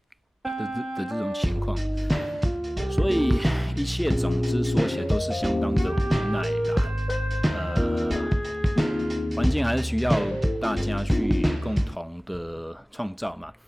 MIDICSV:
0, 0, Header, 1, 6, 480
1, 0, Start_track
1, 0, Key_signature, -2, "minor"
1, 0, Tempo, 666667
1, 1034, Time_signature, 4, 2, 24, 8
1, 8606, End_track
2, 0, Start_track
2, 0, Title_t, "Alto saxophone"
2, 0, Program_c, 0, 65
2, 323, Note_on_c, 0, 60, 79
2, 801, Note_on_c, 0, 62, 81
2, 812, Note_off_c, 0, 60, 0
2, 1042, Note_on_c, 0, 65, 82
2, 1053, Note_off_c, 0, 62, 0
2, 1276, Note_on_c, 0, 63, 72
2, 1287, Note_off_c, 0, 65, 0
2, 1513, Note_off_c, 0, 63, 0
2, 1518, Note_on_c, 0, 62, 81
2, 1739, Note_off_c, 0, 62, 0
2, 1761, Note_on_c, 0, 65, 86
2, 1999, Note_on_c, 0, 67, 99
2, 2010, Note_off_c, 0, 65, 0
2, 2716, Note_off_c, 0, 67, 0
2, 4164, Note_on_c, 0, 67, 96
2, 4629, Note_on_c, 0, 70, 103
2, 4639, Note_off_c, 0, 67, 0
2, 4871, Note_on_c, 0, 72, 104
2, 4881, Note_off_c, 0, 70, 0
2, 5102, Note_off_c, 0, 72, 0
2, 5107, Note_on_c, 0, 72, 106
2, 5595, Note_on_c, 0, 70, 86
2, 5606, Note_off_c, 0, 72, 0
2, 5837, Note_on_c, 0, 68, 88
2, 5848, Note_off_c, 0, 70, 0
2, 6325, Note_on_c, 0, 65, 70
2, 6336, Note_off_c, 0, 68, 0
2, 6707, Note_off_c, 0, 65, 0
2, 8606, End_track
3, 0, Start_track
3, 0, Title_t, "Tine electric piano"
3, 0, Program_c, 1, 4
3, 2223, Note_on_c, 1, 58, 54
3, 2228, Note_on_c, 1, 62, 47
3, 2230, Note_on_c, 1, 65, 50
3, 2239, Note_on_c, 1, 69, 55
3, 2413, Note_off_c, 1, 58, 0
3, 2416, Note_off_c, 1, 62, 0
3, 2417, Note_off_c, 1, 65, 0
3, 2421, Note_off_c, 1, 69, 0
3, 2946, Note_on_c, 1, 60, 69
3, 2950, Note_on_c, 1, 61, 62
3, 2955, Note_on_c, 1, 65, 64
3, 2958, Note_on_c, 1, 68, 81
3, 3436, Note_off_c, 1, 68, 0
3, 3436, Note_on_c, 1, 72, 53
3, 3441, Note_on_c, 1, 67, 41
3, 3575, Note_off_c, 1, 72, 0
3, 3578, Note_off_c, 1, 67, 0
3, 3583, Note_on_c, 1, 73, 58
3, 3587, Note_on_c, 1, 68, 51
3, 3633, Note_off_c, 1, 60, 0
3, 3635, Note_off_c, 1, 61, 0
3, 3637, Note_off_c, 1, 65, 0
3, 3671, Note_off_c, 1, 73, 0
3, 3673, Note_off_c, 1, 68, 0
3, 3679, Note_on_c, 1, 75, 62
3, 3680, Note_on_c, 1, 70, 50
3, 3817, Note_off_c, 1, 70, 0
3, 3817, Note_off_c, 1, 75, 0
3, 3818, Note_on_c, 1, 77, 59
3, 3826, Note_on_c, 1, 72, 54
3, 3903, Note_on_c, 1, 58, 69
3, 3906, Note_on_c, 1, 61, 57
3, 3913, Note_on_c, 1, 64, 61
3, 3916, Note_on_c, 1, 67, 76
3, 4048, Note_off_c, 1, 77, 0
3, 4052, Note_off_c, 1, 72, 0
3, 4208, Note_off_c, 1, 58, 0
3, 4209, Note_off_c, 1, 61, 0
3, 4212, Note_off_c, 1, 64, 0
3, 4214, Note_off_c, 1, 67, 0
3, 5585, Note_on_c, 1, 58, 63
3, 5591, Note_on_c, 1, 60, 55
3, 5597, Note_on_c, 1, 63, 49
3, 5603, Note_on_c, 1, 65, 68
3, 5948, Note_off_c, 1, 58, 0
3, 5951, Note_off_c, 1, 60, 0
3, 5954, Note_off_c, 1, 63, 0
3, 5957, Note_off_c, 1, 65, 0
3, 6306, Note_on_c, 1, 58, 62
3, 6309, Note_on_c, 1, 59, 44
3, 6315, Note_on_c, 1, 63, 57
3, 6320, Note_on_c, 1, 68, 72
3, 6355, Note_on_c, 1, 60, 55
3, 6369, Note_off_c, 1, 59, 0
3, 6790, Note_off_c, 1, 58, 0
3, 6795, Note_off_c, 1, 63, 0
3, 6797, Note_off_c, 1, 68, 0
3, 6815, Note_off_c, 1, 60, 0
3, 7274, Note_on_c, 1, 74, 50
3, 7277, Note_on_c, 1, 69, 46
3, 7414, Note_off_c, 1, 74, 0
3, 7416, Note_off_c, 1, 69, 0
3, 7426, Note_on_c, 1, 72, 61
3, 7428, Note_on_c, 1, 67, 52
3, 7510, Note_on_c, 1, 69, 65
3, 7512, Note_off_c, 1, 72, 0
3, 7513, Note_off_c, 1, 67, 0
3, 7514, Note_on_c, 1, 64, 53
3, 7652, Note_off_c, 1, 69, 0
3, 7654, Note_off_c, 1, 64, 0
3, 7662, Note_on_c, 1, 65, 57
3, 7671, Note_on_c, 1, 60, 50
3, 7890, Note_off_c, 1, 65, 0
3, 7895, Note_off_c, 1, 60, 0
3, 7993, Note_on_c, 1, 59, 69
3, 7997, Note_on_c, 1, 62, 63
3, 8002, Note_on_c, 1, 63, 63
3, 8008, Note_on_c, 1, 65, 73
3, 8293, Note_off_c, 1, 59, 0
3, 8295, Note_off_c, 1, 62, 0
3, 8297, Note_off_c, 1, 63, 0
3, 8300, Note_off_c, 1, 65, 0
3, 8606, End_track
4, 0, Start_track
4, 0, Title_t, "Upright bass"
4, 0, Program_c, 2, 32
4, 1035, Note_on_c, 2, 31, 89
4, 1490, Note_off_c, 2, 31, 0
4, 1518, Note_on_c, 2, 38, 81
4, 1972, Note_off_c, 2, 38, 0
4, 1990, Note_on_c, 2, 36, 82
4, 2448, Note_off_c, 2, 36, 0
4, 2475, Note_on_c, 2, 35, 75
4, 2931, Note_off_c, 2, 35, 0
4, 2955, Note_on_c, 2, 34, 83
4, 3411, Note_off_c, 2, 34, 0
4, 3430, Note_on_c, 2, 41, 75
4, 3888, Note_off_c, 2, 41, 0
4, 3913, Note_on_c, 2, 39, 76
4, 4281, Note_off_c, 2, 39, 0
4, 4392, Note_on_c, 2, 33, 90
4, 4849, Note_off_c, 2, 33, 0
4, 4872, Note_on_c, 2, 32, 95
4, 5329, Note_off_c, 2, 32, 0
4, 5355, Note_on_c, 2, 39, 84
4, 5810, Note_off_c, 2, 39, 0
4, 5831, Note_on_c, 2, 38, 79
4, 6288, Note_off_c, 2, 38, 0
4, 6311, Note_on_c, 2, 39, 75
4, 6769, Note_off_c, 2, 39, 0
4, 6794, Note_on_c, 2, 38, 97
4, 7269, Note_off_c, 2, 38, 0
4, 7269, Note_on_c, 2, 33, 77
4, 7727, Note_off_c, 2, 33, 0
4, 7747, Note_on_c, 2, 31, 79
4, 8207, Note_off_c, 2, 31, 0
4, 8234, Note_on_c, 2, 38, 81
4, 8606, Note_off_c, 2, 38, 0
4, 8606, End_track
5, 0, Start_track
5, 0, Title_t, "Muted upright bass strokes"
5, 4303, Note_on_c, 9, 29, 41
5, 4375, Note_off_c, 9, 29, 0
5, 8606, End_track
6, 0, Start_track
6, 0, Title_t, "Drums"
6, 1034, Note_on_c, 9, 36, 91
6, 1034, Note_on_c, 9, 42, 72
6, 1106, Note_off_c, 9, 36, 0
6, 1106, Note_off_c, 9, 42, 0
6, 1271, Note_on_c, 9, 42, 65
6, 1343, Note_off_c, 9, 42, 0
6, 1420, Note_on_c, 9, 42, 40
6, 1492, Note_off_c, 9, 42, 0
6, 1510, Note_on_c, 9, 42, 69
6, 1515, Note_on_c, 9, 38, 94
6, 1582, Note_off_c, 9, 42, 0
6, 1587, Note_off_c, 9, 38, 0
6, 1743, Note_on_c, 9, 42, 65
6, 1752, Note_on_c, 9, 36, 74
6, 1815, Note_off_c, 9, 42, 0
6, 1824, Note_off_c, 9, 36, 0
6, 1900, Note_on_c, 9, 42, 44
6, 1972, Note_off_c, 9, 42, 0
6, 1994, Note_on_c, 9, 42, 82
6, 2066, Note_off_c, 9, 42, 0
6, 2147, Note_on_c, 9, 36, 84
6, 2219, Note_off_c, 9, 36, 0
6, 2239, Note_on_c, 9, 42, 66
6, 2311, Note_off_c, 9, 42, 0
6, 2381, Note_on_c, 9, 36, 84
6, 2392, Note_on_c, 9, 42, 42
6, 2453, Note_off_c, 9, 36, 0
6, 2464, Note_off_c, 9, 42, 0
6, 2481, Note_on_c, 9, 42, 85
6, 2482, Note_on_c, 9, 38, 106
6, 2553, Note_off_c, 9, 42, 0
6, 2554, Note_off_c, 9, 38, 0
6, 2714, Note_on_c, 9, 42, 58
6, 2786, Note_off_c, 9, 42, 0
6, 2870, Note_on_c, 9, 42, 43
6, 2942, Note_off_c, 9, 42, 0
6, 2955, Note_on_c, 9, 36, 95
6, 2955, Note_on_c, 9, 42, 73
6, 3027, Note_off_c, 9, 36, 0
6, 3027, Note_off_c, 9, 42, 0
6, 3102, Note_on_c, 9, 42, 33
6, 3174, Note_off_c, 9, 42, 0
6, 3191, Note_on_c, 9, 42, 60
6, 3263, Note_off_c, 9, 42, 0
6, 3342, Note_on_c, 9, 42, 42
6, 3414, Note_off_c, 9, 42, 0
6, 3433, Note_on_c, 9, 42, 71
6, 3437, Note_on_c, 9, 38, 92
6, 3505, Note_off_c, 9, 42, 0
6, 3509, Note_off_c, 9, 38, 0
6, 3667, Note_on_c, 9, 42, 67
6, 3674, Note_on_c, 9, 36, 69
6, 3739, Note_off_c, 9, 42, 0
6, 3746, Note_off_c, 9, 36, 0
6, 3821, Note_on_c, 9, 42, 50
6, 3893, Note_off_c, 9, 42, 0
6, 3917, Note_on_c, 9, 42, 75
6, 3989, Note_off_c, 9, 42, 0
6, 4151, Note_on_c, 9, 36, 76
6, 4160, Note_on_c, 9, 42, 68
6, 4223, Note_off_c, 9, 36, 0
6, 4232, Note_off_c, 9, 42, 0
6, 4303, Note_on_c, 9, 36, 79
6, 4317, Note_on_c, 9, 42, 45
6, 4375, Note_off_c, 9, 36, 0
6, 4389, Note_off_c, 9, 42, 0
6, 4400, Note_on_c, 9, 42, 86
6, 4401, Note_on_c, 9, 38, 97
6, 4472, Note_off_c, 9, 42, 0
6, 4473, Note_off_c, 9, 38, 0
6, 4632, Note_on_c, 9, 42, 62
6, 4704, Note_off_c, 9, 42, 0
6, 4785, Note_on_c, 9, 42, 43
6, 4857, Note_off_c, 9, 42, 0
6, 4876, Note_on_c, 9, 36, 89
6, 4876, Note_on_c, 9, 42, 72
6, 4948, Note_off_c, 9, 36, 0
6, 4948, Note_off_c, 9, 42, 0
6, 5022, Note_on_c, 9, 42, 30
6, 5094, Note_off_c, 9, 42, 0
6, 5111, Note_on_c, 9, 42, 69
6, 5183, Note_off_c, 9, 42, 0
6, 5260, Note_on_c, 9, 42, 46
6, 5332, Note_off_c, 9, 42, 0
6, 5352, Note_on_c, 9, 42, 73
6, 5357, Note_on_c, 9, 38, 102
6, 5424, Note_off_c, 9, 42, 0
6, 5429, Note_off_c, 9, 38, 0
6, 5585, Note_on_c, 9, 42, 65
6, 5593, Note_on_c, 9, 36, 74
6, 5657, Note_off_c, 9, 42, 0
6, 5665, Note_off_c, 9, 36, 0
6, 5738, Note_on_c, 9, 42, 46
6, 5810, Note_off_c, 9, 42, 0
6, 5837, Note_on_c, 9, 42, 80
6, 5909, Note_off_c, 9, 42, 0
6, 5985, Note_on_c, 9, 42, 28
6, 5989, Note_on_c, 9, 36, 81
6, 6057, Note_off_c, 9, 42, 0
6, 6061, Note_off_c, 9, 36, 0
6, 6080, Note_on_c, 9, 42, 65
6, 6152, Note_off_c, 9, 42, 0
6, 6222, Note_on_c, 9, 36, 86
6, 6233, Note_on_c, 9, 42, 47
6, 6294, Note_off_c, 9, 36, 0
6, 6305, Note_off_c, 9, 42, 0
6, 6319, Note_on_c, 9, 42, 86
6, 6320, Note_on_c, 9, 38, 112
6, 6391, Note_off_c, 9, 42, 0
6, 6392, Note_off_c, 9, 38, 0
6, 6475, Note_on_c, 9, 42, 28
6, 6547, Note_off_c, 9, 42, 0
6, 6553, Note_on_c, 9, 42, 64
6, 6625, Note_off_c, 9, 42, 0
6, 6704, Note_on_c, 9, 42, 44
6, 6776, Note_off_c, 9, 42, 0
6, 6794, Note_on_c, 9, 42, 80
6, 6796, Note_on_c, 9, 36, 90
6, 6866, Note_off_c, 9, 42, 0
6, 6868, Note_off_c, 9, 36, 0
6, 6942, Note_on_c, 9, 42, 32
6, 7014, Note_off_c, 9, 42, 0
6, 7034, Note_on_c, 9, 42, 65
6, 7106, Note_off_c, 9, 42, 0
6, 7185, Note_on_c, 9, 42, 42
6, 7257, Note_off_c, 9, 42, 0
6, 7273, Note_on_c, 9, 42, 71
6, 7277, Note_on_c, 9, 38, 91
6, 7345, Note_off_c, 9, 42, 0
6, 7349, Note_off_c, 9, 38, 0
6, 7504, Note_on_c, 9, 42, 66
6, 7514, Note_on_c, 9, 36, 74
6, 7576, Note_off_c, 9, 42, 0
6, 7586, Note_off_c, 9, 36, 0
6, 7657, Note_on_c, 9, 42, 48
6, 7729, Note_off_c, 9, 42, 0
6, 7751, Note_on_c, 9, 42, 71
6, 7823, Note_off_c, 9, 42, 0
6, 7902, Note_on_c, 9, 42, 30
6, 7974, Note_off_c, 9, 42, 0
6, 7991, Note_on_c, 9, 36, 86
6, 7998, Note_on_c, 9, 42, 74
6, 8063, Note_off_c, 9, 36, 0
6, 8070, Note_off_c, 9, 42, 0
6, 8142, Note_on_c, 9, 36, 90
6, 8150, Note_on_c, 9, 42, 45
6, 8214, Note_off_c, 9, 36, 0
6, 8222, Note_off_c, 9, 42, 0
6, 8234, Note_on_c, 9, 42, 84
6, 8235, Note_on_c, 9, 38, 103
6, 8306, Note_off_c, 9, 42, 0
6, 8307, Note_off_c, 9, 38, 0
6, 8469, Note_on_c, 9, 42, 64
6, 8476, Note_on_c, 9, 36, 79
6, 8541, Note_off_c, 9, 42, 0
6, 8548, Note_off_c, 9, 36, 0
6, 8606, End_track
0, 0, End_of_file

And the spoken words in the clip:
的这的这种情况，所以一切总之说起来都是相当的无奈啦。呃，环境还是需要大家去共同的创造嘛。